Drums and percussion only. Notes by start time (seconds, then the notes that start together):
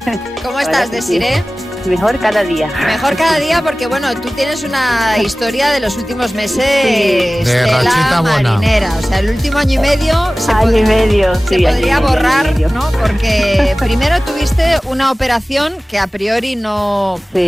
0.01 shaker
0.13 shaker
0.26 shaker
0.37 snare, shaker
0.50 shaker
0.62 shaker
0.75 shaker
0.86 shaker
0.99 high conga
1.10 shaker
1.23 shaker
1.34 snare, shaker
1.48 shaker
1.59 high conga, shaker
1.72 shaker
1.83 shaker
1.96 low conga, shaker
2.08 shaker
2.20 high conga, shaker
2.32 snare, shaker
2.45 shaker
2.57 shaker
2.70 shaker
2.81 shaker
2.93 high conga
3.05 shaker
3.18 shaker
3.30 snare, shaker
3.43 shaker
3.54 high conga, shaker
3.67 shaker
3.79 shaker
3.91 low conga, shaker
4.03 shaker
4.16 high conga, shaker
4.27 snare, shaker
4.40 shaker
4.52 shaker
4.65 low conga, shaker
4.76 shaker
4.89 high conga
5.01 shaker
5.14 shaker
5.25 snare, shaker
5.38 shaker
5.49 high conga, shaker
5.62 shaker
5.74 shaker
5.87 low conga, shaker
5.98 shaker
6.10 high conga, shaker
6.22 snare, shaker
6.35 shaker
6.47 shaker
6.60 shaker
6.71 shaker
6.84 high conga
6.96 shaker
7.09 shaker
7.20 snare, shaker
7.33 shaker
7.44 high conga, shaker
7.57 shaker
7.69 shaker
7.81 low conga, shaker
7.93 shaker
8.06 high conga, shaker
8.66 kick, closed hi-hat, crash, shaker
8.79 closed hi-hat, high conga
8.90 open hi-hat, shaker
9.04 shaker
9.15 kick, snare, closed hi-hat, shaker
9.28 closed hi-hat, shaker
9.39 kick, open hi-hat, high conga, shaker
9.52 high woodblock, shaker
9.64 kick, closed hi-hat, shaker
9.76 closed hi-hat, low conga, shaker
9.88 open hi-hat, high woodblock, shaker
10.01 open hi-hat, high conga, shaker
10.12 kick, snare, closed hi-hat, shaker
10.25 closed hi-hat, shaker
10.37 open hi-hat, shaker
10.50 shaker
10.61 kick, closed hi-hat, shaker
10.74 closed hi-hat, high conga
10.86 open hi-hat, shaker
10.99 open hi-hat, shaker
11.10 kick, snare, closed hi-hat, shaker
11.23 closed hi-hat, shaker
11.34 kick, open hi-hat, high conga, shaker
11.47 high woodblock, shaker
11.59 kick, closed hi-hat, shaker
11.72 closed hi-hat, low conga, shaker
11.83 open hi-hat, high woodblock, shaker
11.96 closed hi-hat, high conga, shaker
12.08 kick, snare, closed hi-hat, shaker
12.21 closed hi-hat, shaker
12.32 open hi-hat, shaker
12.45 shaker
12.56 kick, closed hi-hat, shaker
12.69 closed hi-hat, high conga
12.81 open hi-hat, shaker
12.94 shaker
13.05 kick, snare, closed hi-hat, shaker
13.18 closed hi-hat, shaker
13.30 kick, open hi-hat, high conga, shaker
13.43 high woodblock, shaker
13.54 kick, closed hi-hat, shaker
13.67 closed hi-hat, low conga, shaker
13.78 open hi-hat, high woodblock, shaker
13.91 open hi-hat, high conga, shaker
14.03 kick, snare, closed hi-hat, shaker
14.16 closed hi-hat, shaker
14.27 open hi-hat, shaker
14.40 shaker
14.52 kick, closed hi-hat, shaker
14.65 closed hi-hat, high conga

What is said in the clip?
¿Cómo estás, que sí. Mejor cada día. Mejor cada día porque, bueno, tú tienes una historia de los últimos meses De Stella rachita buena. marinera. O sea, el último año y medio se, año pod- y medio, se sí, podría año borrar, medio. ¿no? Porque primero tuviste una operación que a priori no, Sí.